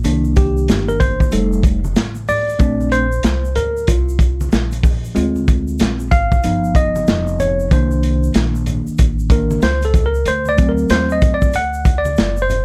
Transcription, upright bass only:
0.04 0.65 C2 loud
0.69 1.30 G1 medium
1.32 1.93 F1 medium
1.96 2.57 A1 medium
2.60 3.21 A#1 loud
3.24 3.55 C2 loud
3.56 3.86 D2 medium
3.88 4.49 C2 medium
4.53 5.13 A#1 medium
5.16 5.77 D2 loud
5.80 6.10 A#1 medium
6.12 6.42 G#1 medium
6.45 7.05 G1 medium
7.08 7.68 F1 medium
7.71 8.32 C2 loud
8.35 8.84 A#1 loud
8.87 muted upright bass stroke medium
8.99 9.60 A1 medium
9.63 10.23 C#2 medium
10.26 10.87 D2 loud
10.90 11.40 D#2 medium
11.42 muted upright bass stroke soft
11.54 12.15 D2 medium
12.18 12.64 F#1 medium

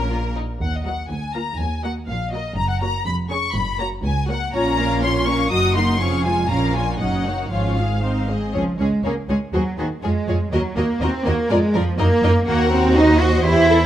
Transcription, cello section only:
0.00 0.34 A#2 soft
0.61 1.00 D#2 soft
1.11 1.50 D2 soft
1.60 1.99 D#2 soft
2.09 2.48 A#2 soft
2.58 2.96 F#2 medium
3.06 3.45 F2 medium
3.55 3.94 F#2 medium
4.04 4.43 C#2 medium
4.53 5.47 A#2 medium
5.51 5.99 F#2 medium
6.00 6.49 F2 medium
6.50 7.00 A#2 soft
7.00 7.51 F#2 soft
7.51 8.32 G#2 soft
8.54 8.77 F3 medium
8.79 9.04 G#3 medium
9.04 9.12 A#3 medium
9.29 9.37 G#3 medium
9.54 9.78 F#3 medium
9.78 9.86 D#3 medium
10.02 10.51 G#3 medium
10.52 10.76 F#3 medium
10.77 11.01 A#3 medium
11.01 11.26 C4 medium
11.26 11.50 A#3 medium
11.50 11.75 G#3 medium
11.75 11.99 F3 medium
11.99 12.46 A#3 loud
12.48 12.72 A#3 medium
12.72 12.96 C4 medium
12.97 13.21 D#4 loud
13.21 13.45 F#4 loud
13.45 13.86 E4 loud

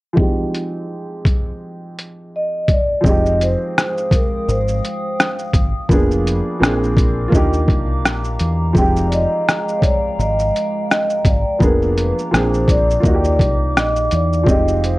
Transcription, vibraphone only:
2.36 2.71 D#5 medium
2.71 3.06 D5 medium
3.07 3.42 D#5 loud
3.42 4.15 C5 medium
4.14 4.49 A#4 medium
4.49 5.51 C5 medium
8.77 9.04 G5 loud
9.08 9.12 D5 medium
9.13 9.79 D#5 medium
9.79 9.84 C#5 medium
9.84 10.20 D5 medium
10.20 10.80 D#5 medium
10.86 10.91 F5 medium
10.91 11.27 D#5 medium
11.27 11.57 D5 medium
11.57 11.62 B4 medium
11.63 11.99 A#4 medium
11.98 12.14 B4 medium
12.34 12.70 C5 medium
12.70 13.72 D5 medium
13.78 14.10 D#5 medium
14.13 14.49 D5 medium
14.49 14.81 D#5 medium
14.84 14.98 C5 medium

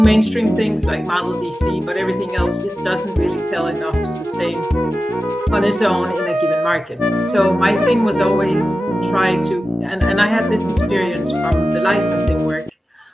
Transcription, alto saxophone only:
0.00 0.23 D5 loud
3.17 3.31 D#4 medium
3.29 3.40 F#4 medium
3.39 3.58 F4 medium
3.57 3.76 D#4 medium
3.74 3.92 F4 medium
3.93 4.05 D#4 medium
4.05 4.23 D#4 medium
4.24 4.32 F4 medium
4.35 4.43 F#4 medium
4.44 4.48 G#4 medium
4.54 4.70 F#4 medium
4.72 4.81 F#4 medium
4.81 4.90 F#4 medium
4.91 5.12 F4 medium
5.10 5.19 F#4 medium
5.22 5.38 G#4 medium
5.40 5.44 G#4 medium
5.49 5.56 F4 medium
5.57 5.74 G#4 medium
5.74 5.84 F#4 medium
5.85 6.03 F4 medium
6.06 6.14 F#4 medium
6.16 6.24 A#4 medium
7.01 7.09 A#3 medium
7.10 7.31 A#3 medium
7.29 7.41 B3 medium
7.40 7.47 A#3 medium
7.48 7.56 F#3 medium
7.58 7.79 F#3 medium
7.77 7.83 A#3 medium
7.81 7.84 B3 medium
7.89 7.99 G#3 medium
7.98 8.07 F#3 medium
8.06 8.14 G#3 medium
8.15 8.25 F3 medium
8.24 8.45 G#3 medium
8.43 8.53 F#3 medium
8.51 8.62 D#3 medium
8.61 8.82 F#3 medium
8.81 8.92 G#3 medium
8.90 9.65 F#3 medium
10.02 10.11 A#3 medium
10.12 10.29 A#3 medium
10.31 10.39 B3 medium
10.41 10.52 A#3 medium
10.51 10.59 F#3 medium
10.61 10.82 F#3 medium
10.80 10.83 A#3 medium
10.80 10.86 B3 medium
10.85 11.01 G#3 medium
10.85 10.89 A#3 medium
10.99 11.07 F#3 medium
11.08 11.26 A#3 medium
11.25 11.34 B3 medium
11.32 11.53 D4 medium
11.52 12.65 A#3 medium

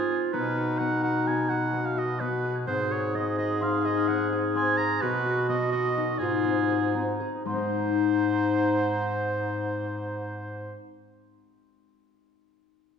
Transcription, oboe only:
0.00 0.19 G#4 medium
0.33 0.80 B4 medium
0.79 1.03 F#5 medium
1.03 1.29 F#5 loud
1.27 1.51 G#5 medium
1.49 1.87 F#5 loud
1.86 2.00 F5 medium
1.98 2.22 D#5 medium
2.20 2.56 B4 medium
2.67 2.94 C5 medium
2.92 3.17 C#5 medium
3.15 3.37 D#5 medium
3.38 3.65 D#5 medium
3.63 3.87 F5 medium
3.85 4.09 D#5 medium
4.08 4.32 F#5 medium
4.56 4.79 G#5 loud
4.78 5.03 A#5 loud
5.01 5.49 B4 loud
5.49 5.71 D#5 medium
5.72 6.20 D#5 loud
6.18 7.18 G#4 medium
7.46 10.79 C5 loud

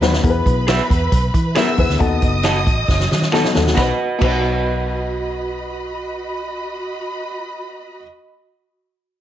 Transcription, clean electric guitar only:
0.67 0.80 G#4 medium
0.67 0.81 B4 medium
0.67 0.81 E5 loud
1.55 1.68 G#4 medium
1.55 1.69 B4 medium
1.55 1.69 E5 loud
2.43 2.57 F#4 medium
2.43 2.57 A4 medium
2.43 2.58 D#5 medium
3.32 3.45 F#4 medium
3.32 3.46 A4 medium
3.32 3.46 D#5 medium
3.75 4.18 F#4 medium
3.75 4.21 B4 medium
3.80 4.23 D#5 loud
4.19 7.99 F#4 medium
4.19 8.02 B4 medium
4.24 8.04 D#5 medium

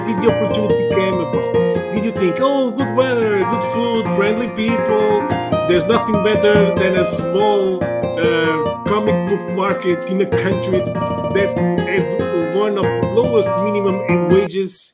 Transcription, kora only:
0.00 0.26 A#2 medium
0.00 1.48 F4 medium
0.00 1.27 G4 medium
0.00 0.55 G#4 medium
0.00 0.49 A#4 medium
0.00 0.31 C5 medium
0.07 1.69 D#4 medium
0.18 1.86 D4 medium
0.28 1.58 A#2 medium
0.49 1.42 G5 medium
0.92 2.85 A#3 medium
1.33 1.96 C5 medium
1.55 2.84 F3 medium
1.75 3.17 G#4 medium
1.96 3.15 C5 medium
2.17 3.97 C4 medium
2.38 3.89 F4 medium
2.80 4.10 A#2 medium
3.00 3.83 F5 medium
3.11 3.38 G5 medium
3.22 4.12 G#5 medium
3.32 4.68 G#4 medium
3.41 5.34 A#3 medium
3.41 4.68 A#4 medium
3.53 3.94 C5 medium
3.63 4.05 D5 medium
3.73 4.11 D#5 medium
3.84 4.26 F5 medium
3.94 4.58 C5 medium
4.05 5.35 F3 medium
4.05 4.43 D5 medium
4.15 4.37 D#5 medium
4.26 5.26 F5 medium
4.37 5.26 D#5 medium
4.48 5.16 D5 medium
4.58 5.77 C5 medium
4.68 6.48 C4 medium
4.68 5.95 A#4 medium
4.78 5.56 G#4 medium
4.88 6.30 G4 medium
5.00 6.51 F4 medium
5.10 6.72 D#4 medium
5.20 6.88 D4 medium
5.30 6.61 A#2 medium
5.50 6.44 G5 medium
5.92 7.85 A#3 medium
6.34 6.97 C5 medium
6.55 7.87 F3 medium
6.77 8.08 G#4 medium
6.97 8.16 C5 medium
7.19 8.99 C4 medium
7.40 8.91 F4 medium
7.81 9.12 A#2 medium
8.02 8.95 G5 medium
8.44 10.37 A#3 medium
8.85 9.48 C5 medium
9.06 10.38 F3 medium
9.27 10.58 G#4 medium
9.48 10.67 C5 medium
9.69 11.49 C4 medium
9.90 11.41 F4 medium
10.32 11.63 A#2 medium
10.52 11.46 G5 medium
10.95 12.88 A#3 medium
11.37 11.99 C5 medium
11.58 12.89 F3 medium
11.79 13.15 G#4 medium
11.99 13.18 C5 medium
12.21 14.01 C4 medium
12.41 13.93 F4 medium
12.83 14.14 A#2 medium
13.46 14.47 A#3 medium
13.88 14.47 C5 medium
14.09 14.47 F3 medium
14.29 14.47 G#4 medium

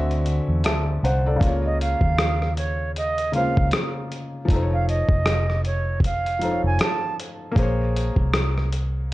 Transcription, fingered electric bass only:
0.00 0.39 D2 loud
0.49 0.64 E2 medium
0.64 0.98 D2 medium
1.03 1.36 C2 medium
1.41 1.94 C#2 medium
2.01 3.52 D#2 medium
3.57 3.70 C#2 medium
4.48 5.02 F1 medium
5.08 6.59 F1 medium
6.64 6.77 F1 medium
7.56 8.09 A#1 loud
8.17 9.13 C2 medium

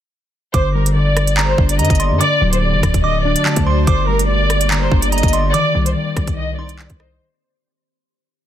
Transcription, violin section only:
0.54 0.72 C5 loud
0.75 0.93 A#4 medium
0.96 1.45 D5 medium
1.48 1.66 C5 medium
1.70 1.78 D5 medium
1.79 1.97 D#5 medium
2.21 2.51 D5 loud
2.53 2.61 C5 medium
2.62 3.01 D5 medium
3.04 3.22 D#5 medium
3.25 3.64 D5 medium
3.66 3.84 C5 medium
3.87 4.05 C5 loud
4.08 4.26 A#4 medium
4.29 4.79 D5 medium
4.82 4.99 C5 medium
5.03 5.11 D5 medium
5.12 5.30 D#5 medium
5.53 5.84 D5 loud
5.86 5.94 C5 medium
5.95 6.35 D5 medium
6.37 6.55 D#5 loud
6.58 6.97 D5 medium
7.00 7.17 C5 medium

